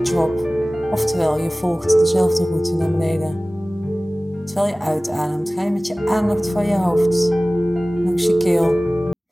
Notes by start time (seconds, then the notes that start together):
Already playing: C2 C3 A#3 D#4 F4 G4 D5
0.06 D2 C5
0.44 D5
0.50 A3
0.62 E5
0.73 F5
0.83 G5
0.92 A2 A5
1.02 G5
1.13 F5
1.24 E5
1.37 D4 D5
1.83 F2 A4
2.31 C4 F4
2.80 G2 G4
3.31 G3
3.83 D3
4.34 A#3
4.86 F4
5.42 G3
5.97 D2 F5
6.21 A2
6.42 F3
6.65 B3
6.87 A4
7.10 F4
7.31 B4 G5
7.54 F4
7.75 B4 F5
7.96 F4
8.19 A4
8.40 B3
8.62 D2 D5
8.85 C3
9.06 F3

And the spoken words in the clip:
drop. Oftewel, je volgt dezelfde route naar beneden. Terwijl je uitademt, ga je met je aandacht van je hoofd langs je keel,